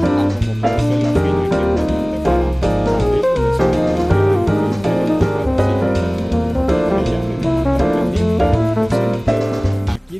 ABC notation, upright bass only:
X:1
M:3/4
L:1/8
Q:"Swing" 1/4=163
K:Gphr
V:1 name="Upright bass" clef=bass
G,,2 =A,,2 B,,2 | F,,2 E,,2 D,,2 | C,,2 A,,,2 B,,, z | C,,2 E,,2 G,,2 |
A,,2 B,,2 A,,2 | G,,2 F,,2 =E,,2 | D,,2 B,,,2 C,,2 | D,,2 F,,2 =A,,2 |
B,,2 =A,,2 G,,2 |]